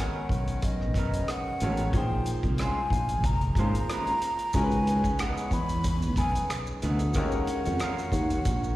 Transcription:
0.00 1.57 D#3 medium
0.00 0.17 F#3 medium
0.00 1.57 G#3 medium
0.00 0.17 B3 medium
0.00 1.58 C#4 medium
0.00 0.18 D#4 medium
0.00 1.58 F#4 medium
0.00 0.18 A#4 medium
0.00 1.58 B4 medium
0.00 0.66 F#5 medium
0.29 0.95 B1 medium
0.29 kick medium
0.29 closed hi-hat medium
0.47 closed hi-hat soft
0.62 1.32 D#5 medium
0.62 kick medium
0.62 closed hi-hat medium
0.81 cross-stick soft
0.94 1.21 F#1 medium
0.94 1.11 F#3 medium
0.94 1.11 B3 soft
0.94 1.12 D#4 medium
0.94 kick medium
0.94 closed hi-hat medium
0.98 1.12 A#4 medium
1.13 closed hi-hat medium
1.28 1.94 F#5 medium
1.28 muted clean electric guitar stroke soft
1.28 cross-stick medium
1.28 closed hi-hat medium
1.60 1.87 A1 medium
1.60 1.94 D#3 soft
1.60 1.83 F#3 medium
1.60 1.94 G#3 soft
1.60 1.83 B3 medium
1.60 1.94 C#4 soft
1.60 1.83 D#4 medium
1.60 1.95 F#4 soft
1.60 1.84 A#4 medium
1.60 1.95 C#5 medium
1.60 closed hi-hat medium
1.77 closed hi-hat soft
1.93 2.19 A#1 loud
1.93 3.53 F3 medium
1.93 3.54 A#3 medium
1.93 3.54 D#4 medium
1.93 3.54 G#4 medium
1.93 3.55 C5 medium
1.93 2.30 G5 medium
1.93 kick loud
1.93 closed hi-hat medium
2.26 closed hi-hat medium
2.43 2.55 C2 medium
2.43 kick medium
2.43 closed hi-hat soft
2.58 2.78 G#3 medium
2.58 2.78 C#4 medium
2.58 2.79 F4 medium
2.58 2.79 C5 medium
2.58 3.27 G#5 medium
2.58 cross-stick medium
2.58 closed hi-hat medium
2.90 3.24 A#1 medium
2.90 kick medium
2.90 closed hi-hat medium
3.09 closed hi-hat soft
3.24 3.50 F1 medium
3.24 3.57 A#5 medium
3.24 kick loud
3.24 closed hi-hat medium
3.41 closed hi-hat soft
3.55 3.70 G#1 medium
3.55 4.54 F3 soft
3.55 3.72 G#3 medium
3.55 4.55 A#3 soft
3.55 3.73 C#4 medium
3.55 4.52 D#4 soft
3.55 4.55 G#4 soft
3.55 4.55 C5 soft
3.55 4.57 A#5 loud
3.55 kick medium
3.55 closed hi-hat medium
3.59 3.73 F4 medium
3.59 3.73 C5 medium
3.75 closed hi-hat soft
3.89 4.11 G#3 medium
3.89 4.11 C#4 medium
3.89 4.12 F4 medium
3.89 4.12 C5 medium
3.89 cross-stick loud
3.89 closed hi-hat medium
4.07 closed hi-hat soft
4.22 closed hi-hat medium
4.39 closed hi-hat soft
4.53 5.06 C#2 loud
4.53 7.11 G#3 medium
4.53 7.12 C#4 medium
4.53 7.11 D#4 medium
4.53 7.12 F#4 medium
4.53 5.22 G#5 loud
4.53 kick loud
4.53 closed hi-hat medium
4.53 maracas medium
4.57 4.63 A#4 medium
4.63 7.16 B4 medium
4.71 closed hi-hat soft
4.71 maracas soft
4.87 closed hi-hat medium
5.04 kick medium
5.04 closed hi-hat soft
5.04 maracas soft
5.19 5.41 E3 medium
5.19 5.42 B3 medium
5.19 5.42 D#4 medium
5.19 5.42 G#4 medium
5.19 5.55 F#5 medium
5.19 finger snap medium
5.19 cross-stick loud
5.19 closed hi-hat medium
5.19 maracas medium
5.37 closed hi-hat soft
5.37 maracas soft
5.51 6.17 E2 medium
5.51 6.20 B5 loud
5.51 kick medium
5.51 closed hi-hat medium
5.51 maracas soft
5.69 closed hi-hat soft
5.69 maracas soft
5.84 kick medium
5.84 closed hi-hat medium
5.84 maracas medium
6.02 closed hi-hat soft
6.02 maracas soft
6.16 6.42 B1 medium
6.16 6.32 E3 medium
6.16 6.33 B3 medium
6.16 6.33 D#4 medium
6.16 6.34 G#4 medium
6.16 6.56 G#5 loud
6.16 kick loud
6.16 closed hi-hat medium
6.16 maracas soft
6.35 closed hi-hat medium
6.35 maracas soft
6.50 finger snap medium
6.50 muted clean electric guitar stroke soft
6.50 cross-stick loud
6.50 closed hi-hat medium
6.50 maracas medium
6.67 maracas soft
6.82 7.15 D2 medium
6.82 7.01 E3 medium
6.82 7.02 B3 medium
6.82 7.02 D#4 medium
6.82 7.03 G#4 medium
6.82 8.76 F#5 medium
6.82 cross-stick soft
6.82 closed hi-hat medium
6.82 maracas soft
6.99 closed hi-hat soft
6.99 maracas soft
7.14 7.41 D#2 loud
7.14 8.76 D#3 medium
7.14 8.76 G#3 medium
7.14 8.76 C#4 medium
7.14 8.76 F#4 medium
7.14 kick loud
7.14 closed hi-hat medium
7.14 maracas medium
7.18 8.76 A#4 medium
7.32 maracas soft
7.47 closed hi-hat medium
7.65 7.78 F2 medium
7.65 closed hi-hat soft
7.65 maracas soft
7.79 7.99 F#3 medium
7.79 8.00 C#4 medium
7.79 8.00 F4 medium
7.79 8.01 A#4 medium
7.79 finger snap medium
7.79 cross-stick loud
7.79 closed hi-hat medium
7.79 maracas medium
7.99 closed hi-hat soft
7.99 maracas soft
8.12 8.38 D#2 medium
8.12 kick medium
8.12 closed hi-hat medium
8.12 maracas soft
8.30 closed hi-hat soft
8.30 maracas soft
8.45 8.71 A#1 medium
8.45 kick loud
8.45 closed hi-hat medium
8.45 maracas medium
8.64 maracas soft

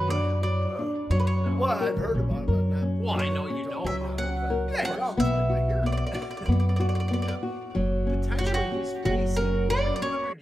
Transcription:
0.00 0.65 F#2 medium
0.00 0.42 F#3 medium
0.09 0.42 D4 medium
0.09 0.42 D5 medium
0.43 0.76 F#3 medium
0.43 1.10 D5 medium
0.79 1.11 D4 soft
1.10 1.66 F#2 medium
1.10 3.14 F#3 medium
1.10 1.18 C#5 medium
1.20 1.26 B4 medium
1.27 2.11 C#5 medium
1.46 1.79 C#4 soft
1.81 2.13 A#4 soft
1.97 2.12 C#2 medium
2.14 2.29 A#1 medium
2.14 2.48 C#4 soft
2.31 2.46 F#1 medium
2.48 3.37 F#2 medium
2.48 2.81 A#4 medium
2.82 3.16 C#4 soft
3.16 3.49 F#3 medium
3.16 3.88 C#5 medium
3.50 3.83 C#4 medium
3.84 4.71 C#2 medium
3.84 5.13 F#3 medium
3.84 3.95 E5 medium
4.18 4.50 C#4 soft
4.18 4.84 F#5 medium
4.50 4.82 A#4 soft
4.83 5.15 C#4 soft
4.83 4.94 F#5 medium
5.17 6.03 B1 medium
5.17 5.82 B3 medium
5.17 5.86 E5 medium
5.49 5.82 F#4 soft
5.83 6.15 B3 medium
5.83 5.91 D5 medium
5.92 5.96 D5 soft
5.97 6.04 D5 medium
6.07 6.12 D5 soft
6.14 6.46 F#4 soft
6.14 6.20 D5 medium
6.22 6.27 D5 soft
6.31 6.35 D5 medium
6.37 6.42 D5 soft
6.46 7.31 F#2 medium
6.46 6.79 B3 medium
6.46 6.50 D5 medium
6.52 6.57 D5 soft
6.60 6.64 D5 soft
6.69 6.72 D5 soft
6.76 7.10 F#4 soft
6.76 6.79 D5 medium
6.80 6.85 D5 soft
6.89 6.93 D5 soft
6.95 6.99 D5 soft
7.00 7.05 D5 soft
7.08 7.42 B3 soft
7.08 7.12 D5 soft
7.13 7.19 D5 medium
7.22 7.27 D5 soft
7.28 7.34 D5 medium
7.43 7.74 F#4 soft
7.75 8.60 F#1 medium
7.75 8.39 F#3 medium
8.07 8.39 C#4 soft
8.39 8.72 F#3 medium
8.39 8.46 F#4 medium
8.46 8.53 G4 medium
8.54 9.04 F#4 medium
8.72 9.03 C#4 medium
9.05 9.90 F#1 medium
9.05 9.69 F#3 medium
9.05 9.14 F#4 medium
9.37 9.69 C#4 soft
9.37 9.67 A#4 medium
9.70 10.01 F#3 soft
9.70 9.95 D5 loud
9.96 10.02 D5 medium
10.02 10.34 C#4 medium
10.02 10.34 C#5 medium

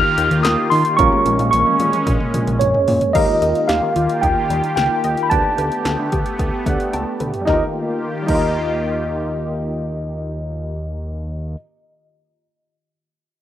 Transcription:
0.00 0.96 D#3 medium
0.00 3.11 A#3 medium
0.00 0.95 D#4 medium
0.00 0.97 F4 medium
0.00 0.95 G4 medium
0.00 0.95 A#4 medium
0.00 0.40 F6 loud
0.18 0.30 D#2 loud
0.18 closed hi-hat medium
0.31 0.43 D#2 loud
0.31 closed hi-hat soft
0.43 0.57 D#2 loud
0.43 0.72 D#6 medium
0.43 snare loud
0.43 clap loud
0.43 closed hi-hat medium
0.70 0.84 D#3 loud
0.70 0.96 C6 medium
0.70 open hi-hat medium
0.85 closed hi-hat medium
0.97 1.11 A#1 loud
0.97 3.13 G#3 medium
0.97 3.13 C#4 loud
0.97 3.11 C#4 medium
0.97 3.11 F4 medium
0.97 3.11 A#4 medium
0.97 1.50 C#6 loud
0.97 kick loud
0.97 closed hi-hat medium
0.97 high tom medium
1.12 high tom medium
1.26 1.38 A#1 loud
1.26 closed hi-hat medium
1.26 high tom medium
1.39 1.51 A#1 loud
1.39 closed hi-hat medium
1.39 high tom medium
1.51 1.65 A#1 loud
1.51 2.02 C#6 medium
1.51 closed hi-hat medium
1.51 mid tom medium
1.66 mid tom medium
1.80 1.92 A#2 loud
1.80 closed hi-hat medium
1.80 mid tom medium
1.93 closed hi-hat medium
1.93 mid tom medium
2.07 2.19 A#1 loud
2.07 kick loud
2.07 closed hi-hat medium
2.07 mid tom medium
2.20 mid tom medium
2.34 2.46 A#1 medium
2.34 closed hi-hat medium
2.34 mid tom medium
2.47 2.59 A#1 loud
2.47 closed hi-hat soft
2.47 mid tom medium
2.59 2.73 A#1 loud
2.59 3.16 C#5 medium
2.59 closed hi-hat medium
2.59 floor tom loud
2.74 floor tom loud
2.88 3.00 A#2 loud
2.88 floor tom loud
2.88 open hi-hat medium
3.01 closed hi-hat medium
3.01 floor tom loud
3.13 3.27 D#2 loud
3.13 5.29 D#3 medium
3.13 5.29 A#3 medium
3.13 5.27 D#4 medium
3.13 5.29 F4 medium
3.13 7.43 G4 medium
3.13 5.27 G4 medium
3.13 5.27 A#4 medium
3.13 3.70 D#5 medium
3.13 3.39 F5 loud
3.13 kick loud
3.13 closed hi-hat medium
3.13 crash medium
3.42 3.54 D#2 loud
3.42 3.66 D#5 medium
3.42 closed hi-hat medium
3.55 closed hi-hat soft
3.68 3.81 D#2 loud
3.68 3.93 G4 medium
3.68 4.24 F5 medium
3.68 snare loud
3.68 closed hi-hat medium
3.83 3.95 D#3 medium
3.96 4.08 D#2 loud
3.96 4.20 F4 medium
3.96 closed hi-hat medium
4.09 closed hi-hat medium
4.22 4.35 D#2 loud
4.22 4.47 D#4 medium
4.22 4.75 G5 medium
4.22 kick medium
4.22 closed hi-hat medium
4.50 4.62 D#2 loud
4.50 4.74 G3 medium
4.50 closed hi-hat medium
4.64 closed hi-hat soft
4.76 4.89 C#2 loud
4.76 5.01 F5 medium
4.76 5.25 G5 medium
4.76 snare loud
4.76 closed hi-hat medium
5.04 5.16 D#2 medium
5.04 5.28 D#5 medium
5.04 closed hi-hat medium
5.17 closed hi-hat soft
5.23 5.31 B5 medium
5.30 5.43 D2 loud
5.30 7.45 A3 medium
5.30 7.45 B3 medium
5.30 6.64 D4 medium
5.30 6.64 G4 medium
5.30 6.64 B4 medium
5.30 5.55 G5 loud
5.30 6.89 A5 loud
5.30 kick loud
5.30 closed hi-hat medium
5.58 5.70 D2 loud
5.58 5.82 B4 medium
5.58 closed hi-hat medium
5.72 closed hi-hat soft
5.85 5.97 D2 loud
5.85 6.09 A4 medium
5.85 snare loud
5.85 closed hi-hat medium
5.99 6.11 D3 medium
6.12 6.24 D2 medium
6.12 6.36 G4 medium
6.12 kick medium
6.12 closed hi-hat medium
6.26 closed hi-hat soft
6.39 6.51 D2 medium
6.39 6.63 B3 medium
6.39 kick medium
6.39 closed hi-hat medium
6.66 6.78 D2 loud
6.66 6.90 A3 medium
6.66 7.47 D4 medium
6.66 7.46 G4 soft
6.66 7.47 B4 medium
6.66 6.91 F#5 medium
6.66 kick medium
6.66 closed hi-hat medium
6.80 closed hi-hat soft
6.93 7.05 C#2 medium
6.93 7.17 G5 medium
6.93 7.44 A5 medium
6.93 closed hi-hat medium
6.93 high tom medium
7.20 7.32 D2 loud
7.20 7.44 B4 medium
7.20 closed hi-hat medium
7.20 mid tom medium
7.34 closed hi-hat soft
7.34 floor tom medium
7.41 7.59 G3 medium
7.41 7.61 D#4 medium
7.47 7.63 D#2 loud
7.47 10.76 D#3 medium
7.47 10.76 A#3 medium
7.47 7.62 D#4 medium
7.47 10.75 F4 medium
7.47 7.62 G4 medium
7.47 10.75 G4 medium
7.47 7.63 A#4 medium
7.47 7.62 D#5 medium
7.47 kick medium
7.47 snare medium
7.53 7.66 F4 medium
8.22 11.50 G3 medium
8.22 11.54 D#4 medium
8.28 11.56 D#2 medium
8.28 11.56 D#4 medium
8.28 11.56 G4 medium
8.28 11.58 A#4 medium
8.28 11.56 D#5 medium
8.28 kick loud
8.28 crash medium
8.34 11.62 F4 medium

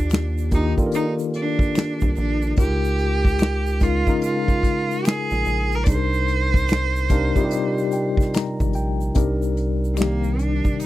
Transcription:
0.00 0.74 D#2 loud
0.00 0.44 D#3 medium
0.00 0.44 A#3 medium
0.00 0.44 D4 medium
0.00 0.52 D4 loud
0.00 0.45 F4 medium
0.00 0.45 G4 medium
0.10 finger snap medium
0.10 snare loud
0.10 closed hi-hat medium
0.10 shaker medium
0.14 finger snap medium
0.38 shaker soft
0.51 0.76 D#3 medium
0.51 0.76 A#3 medium
0.51 0.76 D4 medium
0.51 0.72 D#4 medium
0.51 0.77 F4 medium
0.51 0.77 G4 medium
0.51 kick medium
0.51 closed hi-hat medium
0.51 shaker soft
0.78 2.24 D#3 medium
0.78 2.24 A#3 medium
0.78 2.25 F4 medium
0.78 0.84 A4 medium
0.78 2.24 D5 medium
0.78 kick medium
0.78 shaker soft
0.86 2.28 A#4 medium
0.92 1.13 D#4 medium
0.92 closed hi-hat medium
0.92 shaker medium
1.19 shaker soft
1.34 2.13 D4 medium
1.34 closed hi-hat medium
1.59 kick medium
1.59 shaker soft
1.75 finger snap medium
1.75 snare loud
1.75 closed hi-hat medium
1.75 shaker medium
1.79 finger snap medium
2.01 2.15 C2 medium
2.01 kick medium
2.01 shaker soft
2.15 2.53 A#1 medium
2.15 2.56 D4 medium
2.15 open hi-hat soft
2.15 shaker soft
2.42 shaker soft
2.56 4.04 C#2 loud
2.56 3.73 C#3 medium
2.56 3.73 G#3 medium
2.56 3.73 D#4 medium
2.56 3.73 F4 medium
2.56 3.84 G4 loud
2.56 3.74 A#4 medium
2.56 kick loud
2.56 closed hi-hat medium
2.56 shaker medium
2.84 shaker soft
2.99 closed hi-hat medium
3.25 kick medium
3.25 shaker soft
3.38 finger snap medium
3.38 snare loud
3.38 closed hi-hat medium
3.38 shaker medium
3.43 finger snap loud
3.66 shaker soft
3.80 4.05 C#3 medium
3.80 4.05 G#3 medium
3.80 4.05 D#4 medium
3.80 4.23 F4 loud
3.80 4.06 F4 medium
3.80 4.06 A#4 medium
3.80 kick medium
3.80 closed hi-hat medium
3.80 shaker soft
4.07 5.53 C#3 medium
4.07 5.53 G#3 medium
4.07 5.54 D#4 medium
4.07 5.54 F4 medium
4.07 5.54 A#4 medium
4.07 kick medium
4.07 shaker soft
4.22 5.08 F4 medium
4.22 closed hi-hat medium
4.22 shaker medium
4.48 kick medium
4.48 shaker soft
4.63 kick medium
4.63 closed hi-hat medium
4.91 shaker soft
5.05 5.76 G#4 loud
5.05 finger snap medium
5.05 snare loud
5.05 closed hi-hat medium
5.05 shaker medium
5.09 finger snap medium
5.30 5.44 A#1 medium
5.30 snare soft
5.30 shaker soft
5.45 5.89 A#1 medium
5.45 closed hi-hat medium
5.45 shaker soft
5.72 5.85 A#4 loud
5.72 shaker soft
5.84 7.32 C2 loud
5.84 7.02 C3 medium
5.84 7.02 G3 medium
5.84 5.90 D5 medium
5.84 kick loud
5.84 closed hi-hat medium
5.88 7.03 D4 medium
5.88 7.03 D#4 medium
5.88 5.96 G#4 medium
5.88 8.34 C5 loud
5.88 shaker medium
5.95 7.06 A#4 medium
6.14 shaker soft
6.28 closed hi-hat medium
6.54 kick medium
6.54 shaker soft
6.68 finger snap medium
6.68 snare loud
6.68 closed hi-hat medium
6.68 shaker medium
6.73 finger snap medium
6.96 shaker medium
7.09 7.34 C3 medium
7.09 7.34 G3 medium
7.09 7.34 D4 medium
7.09 7.34 D#4 medium
7.09 7.35 A#4 loud
7.09 7.49 F5 medium
7.09 kick loud
7.09 closed hi-hat medium
7.09 shaker soft
7.36 8.81 C3 medium
7.36 8.82 G3 medium
7.36 8.83 D#4 medium
7.36 7.42 F4 medium
7.36 8.82 D5 medium
7.36 kick medium
7.36 shaker medium
7.45 8.86 G4 loud
7.51 7.90 D#5 medium
7.51 closed hi-hat medium
7.51 shaker medium
7.78 shaker soft
7.92 8.31 G5 medium
7.92 closed hi-hat medium
7.92 shaker soft
8.17 kick medium
8.17 snare soft
8.17 shaker soft
8.34 8.72 A#5 medium
8.34 finger snap medium
8.34 snare loud
8.34 closed hi-hat medium
8.34 shaker medium
8.37 finger snap medium
8.60 8.77 G#1 medium
8.60 kick medium
8.60 shaker soft
8.73 9.11 A#1 medium
8.73 9.13 G5 medium
8.73 closed hi-hat soft
8.73 shaker soft
9.01 shaker soft
9.15 10.61 C2 loud
9.15 9.92 C3 medium
9.15 9.92 G3 medium
9.15 9.92 D4 medium
9.15 9.93 D#4 medium
9.15 9.93 A#4 medium
9.15 kick loud
9.15 closed hi-hat medium
9.15 shaker medium
9.42 shaker soft
9.57 closed hi-hat medium
9.84 shaker soft
9.94 10.86 C3 medium
9.94 10.01 C4 medium
9.94 finger snap medium
9.94 closed hi-hat medium
9.94 shaker medium
9.98 10.86 D#3 medium
9.98 10.86 G3 medium
9.98 10.42 A#3 medium
9.98 10.86 G4 medium
9.98 10.86 D5 medium
9.98 snare loud
10.02 finger snap medium
10.24 shaker soft
10.39 10.81 D4 medium
10.39 closed hi-hat medium
10.65 kick medium
10.65 shaker soft
10.80 10.86 D#4 medium
10.80 closed hi-hat medium
10.80 shaker medium

